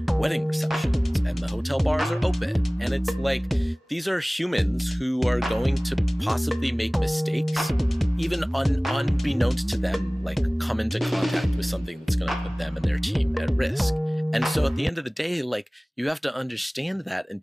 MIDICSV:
0, 0, Header, 1, 3, 480
1, 0, Start_track
1, 0, Tempo, 428571
1, 1291, Time_signature, 4, 2, 24, 8
1, 16676, End_track
2, 0, Start_track
2, 0, Title_t, "808-style bass"
2, 0, Program_c, 0, 38
2, 90, Note_on_c, 0, 51, 111
2, 904, Note_off_c, 0, 51, 0
2, 938, Note_on_c, 0, 39, 101
2, 1044, Note_off_c, 0, 39, 0
2, 1051, Note_on_c, 0, 39, 108
2, 1281, Note_off_c, 0, 39, 0
2, 1291, Note_on_c, 0, 34, 110
2, 1772, Note_on_c, 0, 41, 103
2, 1789, Note_off_c, 0, 34, 0
2, 1999, Note_off_c, 0, 41, 0
2, 2011, Note_on_c, 0, 41, 112
2, 2251, Note_on_c, 0, 46, 100
2, 2267, Note_off_c, 0, 41, 0
2, 2479, Note_off_c, 0, 46, 0
2, 2490, Note_on_c, 0, 34, 108
2, 2730, Note_on_c, 0, 46, 98
2, 2747, Note_off_c, 0, 34, 0
2, 2851, Note_off_c, 0, 46, 0
2, 2858, Note_on_c, 0, 34, 107
2, 3098, Note_on_c, 0, 37, 97
2, 3114, Note_off_c, 0, 34, 0
2, 3205, Note_off_c, 0, 37, 0
2, 3210, Note_on_c, 0, 35, 116
2, 3901, Note_off_c, 0, 35, 0
2, 3931, Note_on_c, 0, 39, 107
2, 4171, Note_off_c, 0, 39, 0
2, 5131, Note_on_c, 0, 34, 118
2, 5592, Note_off_c, 0, 34, 0
2, 5850, Note_on_c, 0, 34, 107
2, 6311, Note_off_c, 0, 34, 0
2, 6330, Note_on_c, 0, 34, 106
2, 6683, Note_off_c, 0, 34, 0
2, 6699, Note_on_c, 0, 34, 103
2, 6938, Note_on_c, 0, 46, 99
2, 6955, Note_off_c, 0, 34, 0
2, 7045, Note_off_c, 0, 46, 0
2, 7051, Note_on_c, 0, 39, 112
2, 7742, Note_off_c, 0, 39, 0
2, 7771, Note_on_c, 0, 51, 108
2, 8584, Note_off_c, 0, 51, 0
2, 8619, Note_on_c, 0, 39, 104
2, 8727, Note_off_c, 0, 39, 0
2, 8732, Note_on_c, 0, 39, 101
2, 8962, Note_off_c, 0, 39, 0
2, 8971, Note_on_c, 0, 34, 107
2, 9452, Note_on_c, 0, 41, 105
2, 9469, Note_off_c, 0, 34, 0
2, 9680, Note_off_c, 0, 41, 0
2, 9691, Note_on_c, 0, 41, 108
2, 9932, Note_on_c, 0, 46, 99
2, 9949, Note_off_c, 0, 41, 0
2, 10160, Note_off_c, 0, 46, 0
2, 10170, Note_on_c, 0, 34, 103
2, 10413, Note_on_c, 0, 46, 105
2, 10430, Note_off_c, 0, 34, 0
2, 10533, Note_off_c, 0, 46, 0
2, 10538, Note_on_c, 0, 34, 105
2, 10779, Note_on_c, 0, 37, 102
2, 10796, Note_off_c, 0, 34, 0
2, 10886, Note_off_c, 0, 37, 0
2, 10892, Note_on_c, 0, 35, 117
2, 11582, Note_off_c, 0, 35, 0
2, 11611, Note_on_c, 0, 39, 111
2, 12218, Note_on_c, 0, 47, 101
2, 12235, Note_off_c, 0, 39, 0
2, 12781, Note_off_c, 0, 47, 0
2, 12811, Note_on_c, 0, 34, 115
2, 13272, Note_off_c, 0, 34, 0
2, 13531, Note_on_c, 0, 34, 105
2, 14344, Note_off_c, 0, 34, 0
2, 14379, Note_on_c, 0, 34, 105
2, 14618, Note_on_c, 0, 46, 97
2, 14635, Note_off_c, 0, 34, 0
2, 14725, Note_off_c, 0, 46, 0
2, 14732, Note_on_c, 0, 39, 115
2, 15084, Note_off_c, 0, 39, 0
2, 15098, Note_on_c, 0, 39, 106
2, 15338, Note_on_c, 0, 51, 97
2, 15355, Note_off_c, 0, 39, 0
2, 15445, Note_off_c, 0, 51, 0
2, 15451, Note_on_c, 0, 51, 102
2, 16264, Note_off_c, 0, 51, 0
2, 16299, Note_on_c, 0, 39, 104
2, 16538, Note_on_c, 0, 51, 97
2, 16554, Note_off_c, 0, 39, 0
2, 16645, Note_off_c, 0, 51, 0
2, 16676, End_track
3, 0, Start_track
3, 0, Title_t, "Drums"
3, 90, Note_on_c, 9, 36, 92
3, 91, Note_on_c, 9, 42, 84
3, 202, Note_off_c, 9, 36, 0
3, 203, Note_off_c, 9, 42, 0
3, 697, Note_on_c, 9, 42, 92
3, 809, Note_off_c, 9, 42, 0
3, 811, Note_on_c, 9, 39, 113
3, 923, Note_off_c, 9, 39, 0
3, 938, Note_on_c, 9, 36, 100
3, 1049, Note_on_c, 9, 42, 75
3, 1050, Note_off_c, 9, 36, 0
3, 1051, Note_on_c, 9, 36, 102
3, 1161, Note_off_c, 9, 42, 0
3, 1163, Note_off_c, 9, 36, 0
3, 1178, Note_on_c, 9, 42, 78
3, 1290, Note_off_c, 9, 42, 0
3, 1290, Note_on_c, 9, 42, 85
3, 1291, Note_on_c, 9, 36, 113
3, 1402, Note_off_c, 9, 42, 0
3, 1403, Note_off_c, 9, 36, 0
3, 1533, Note_on_c, 9, 42, 74
3, 1645, Note_off_c, 9, 42, 0
3, 1658, Note_on_c, 9, 42, 84
3, 1770, Note_off_c, 9, 42, 0
3, 2011, Note_on_c, 9, 36, 92
3, 2011, Note_on_c, 9, 42, 84
3, 2123, Note_off_c, 9, 36, 0
3, 2123, Note_off_c, 9, 42, 0
3, 2250, Note_on_c, 9, 39, 123
3, 2250, Note_on_c, 9, 42, 69
3, 2362, Note_off_c, 9, 39, 0
3, 2362, Note_off_c, 9, 42, 0
3, 2490, Note_on_c, 9, 36, 96
3, 2602, Note_off_c, 9, 36, 0
3, 2617, Note_on_c, 9, 42, 96
3, 2729, Note_off_c, 9, 42, 0
3, 2858, Note_on_c, 9, 36, 98
3, 2969, Note_on_c, 9, 42, 80
3, 2970, Note_off_c, 9, 36, 0
3, 3081, Note_off_c, 9, 42, 0
3, 3210, Note_on_c, 9, 42, 87
3, 3322, Note_off_c, 9, 42, 0
3, 3451, Note_on_c, 9, 37, 101
3, 3453, Note_on_c, 9, 42, 76
3, 3563, Note_off_c, 9, 37, 0
3, 3565, Note_off_c, 9, 42, 0
3, 3931, Note_on_c, 9, 36, 91
3, 3931, Note_on_c, 9, 42, 85
3, 4043, Note_off_c, 9, 36, 0
3, 4043, Note_off_c, 9, 42, 0
3, 5131, Note_on_c, 9, 36, 114
3, 5131, Note_on_c, 9, 42, 88
3, 5243, Note_off_c, 9, 36, 0
3, 5243, Note_off_c, 9, 42, 0
3, 5373, Note_on_c, 9, 42, 76
3, 5485, Note_off_c, 9, 42, 0
3, 5498, Note_on_c, 9, 42, 84
3, 5610, Note_off_c, 9, 42, 0
3, 5851, Note_on_c, 9, 36, 91
3, 5851, Note_on_c, 9, 42, 84
3, 5963, Note_off_c, 9, 36, 0
3, 5963, Note_off_c, 9, 42, 0
3, 6091, Note_on_c, 9, 39, 120
3, 6091, Note_on_c, 9, 42, 70
3, 6203, Note_off_c, 9, 39, 0
3, 6203, Note_off_c, 9, 42, 0
3, 6330, Note_on_c, 9, 36, 92
3, 6442, Note_off_c, 9, 36, 0
3, 6458, Note_on_c, 9, 42, 92
3, 6570, Note_off_c, 9, 42, 0
3, 6698, Note_on_c, 9, 36, 104
3, 6809, Note_on_c, 9, 42, 83
3, 6810, Note_off_c, 9, 36, 0
3, 6921, Note_off_c, 9, 42, 0
3, 7051, Note_on_c, 9, 42, 86
3, 7163, Note_off_c, 9, 42, 0
3, 7291, Note_on_c, 9, 37, 98
3, 7293, Note_on_c, 9, 42, 75
3, 7403, Note_off_c, 9, 37, 0
3, 7405, Note_off_c, 9, 42, 0
3, 7771, Note_on_c, 9, 36, 91
3, 7772, Note_on_c, 9, 42, 85
3, 7883, Note_off_c, 9, 36, 0
3, 7884, Note_off_c, 9, 42, 0
3, 8378, Note_on_c, 9, 42, 92
3, 8490, Note_off_c, 9, 42, 0
3, 8492, Note_on_c, 9, 39, 115
3, 8604, Note_off_c, 9, 39, 0
3, 8619, Note_on_c, 9, 36, 103
3, 8730, Note_on_c, 9, 42, 74
3, 8731, Note_off_c, 9, 36, 0
3, 8732, Note_on_c, 9, 36, 102
3, 8842, Note_off_c, 9, 42, 0
3, 8844, Note_off_c, 9, 36, 0
3, 8860, Note_on_c, 9, 42, 77
3, 8971, Note_on_c, 9, 36, 115
3, 8972, Note_off_c, 9, 42, 0
3, 8972, Note_on_c, 9, 42, 88
3, 9083, Note_off_c, 9, 36, 0
3, 9084, Note_off_c, 9, 42, 0
3, 9213, Note_on_c, 9, 42, 75
3, 9325, Note_off_c, 9, 42, 0
3, 9338, Note_on_c, 9, 42, 84
3, 9450, Note_off_c, 9, 42, 0
3, 9691, Note_on_c, 9, 36, 94
3, 9691, Note_on_c, 9, 42, 83
3, 9803, Note_off_c, 9, 36, 0
3, 9803, Note_off_c, 9, 42, 0
3, 9930, Note_on_c, 9, 39, 125
3, 9930, Note_on_c, 9, 42, 69
3, 10042, Note_off_c, 9, 39, 0
3, 10042, Note_off_c, 9, 42, 0
3, 10170, Note_on_c, 9, 36, 98
3, 10282, Note_off_c, 9, 36, 0
3, 10297, Note_on_c, 9, 42, 95
3, 10409, Note_off_c, 9, 42, 0
3, 10538, Note_on_c, 9, 36, 100
3, 10650, Note_off_c, 9, 36, 0
3, 10650, Note_on_c, 9, 42, 82
3, 10762, Note_off_c, 9, 42, 0
3, 10891, Note_on_c, 9, 42, 88
3, 11003, Note_off_c, 9, 42, 0
3, 11132, Note_on_c, 9, 37, 99
3, 11134, Note_on_c, 9, 42, 78
3, 11244, Note_off_c, 9, 37, 0
3, 11246, Note_off_c, 9, 42, 0
3, 11611, Note_on_c, 9, 36, 93
3, 11611, Note_on_c, 9, 42, 83
3, 11723, Note_off_c, 9, 36, 0
3, 11723, Note_off_c, 9, 42, 0
3, 12218, Note_on_c, 9, 42, 94
3, 12330, Note_off_c, 9, 42, 0
3, 12331, Note_on_c, 9, 38, 66
3, 12443, Note_off_c, 9, 38, 0
3, 12458, Note_on_c, 9, 38, 67
3, 12570, Note_off_c, 9, 38, 0
3, 12572, Note_on_c, 9, 38, 100
3, 12572, Note_on_c, 9, 42, 46
3, 12652, Note_off_c, 9, 42, 0
3, 12652, Note_on_c, 9, 42, 65
3, 12684, Note_off_c, 9, 38, 0
3, 12699, Note_on_c, 9, 38, 96
3, 12731, Note_off_c, 9, 42, 0
3, 12731, Note_on_c, 9, 42, 77
3, 12811, Note_off_c, 9, 38, 0
3, 12811, Note_on_c, 9, 36, 108
3, 12843, Note_off_c, 9, 42, 0
3, 12923, Note_off_c, 9, 36, 0
3, 13531, Note_on_c, 9, 36, 91
3, 13643, Note_off_c, 9, 36, 0
3, 13771, Note_on_c, 9, 39, 122
3, 13883, Note_off_c, 9, 39, 0
3, 14379, Note_on_c, 9, 36, 101
3, 14491, Note_off_c, 9, 36, 0
3, 14731, Note_on_c, 9, 36, 111
3, 14843, Note_off_c, 9, 36, 0
3, 14971, Note_on_c, 9, 37, 96
3, 15083, Note_off_c, 9, 37, 0
3, 15098, Note_on_c, 9, 36, 97
3, 15210, Note_off_c, 9, 36, 0
3, 15451, Note_on_c, 9, 36, 92
3, 15563, Note_off_c, 9, 36, 0
3, 16171, Note_on_c, 9, 39, 110
3, 16283, Note_off_c, 9, 39, 0
3, 16298, Note_on_c, 9, 36, 95
3, 16410, Note_off_c, 9, 36, 0
3, 16676, End_track
0, 0, End_of_file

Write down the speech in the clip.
wedding receptions and the hotel bars are open. And it's like, these are humans who are going to possibly make mistakes even un, unbeknownst to them, like come into contact with something that's going to put them and their team at risk. And so at the end of the day, like you have to understand that and